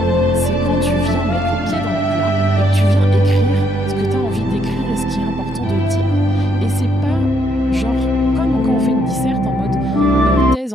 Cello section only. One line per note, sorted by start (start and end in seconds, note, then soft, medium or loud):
0.00 1.67 F2 medium
1.71 4.28 G2 medium
4.28 5.61 E2 soft
5.64 7.03 G2 soft
7.07 8.52 C3 soft
8.52 8.97 A3 soft
9.01 9.94 G3 soft
9.93 10.35 D4 medium
10.36 10.56 C4 medium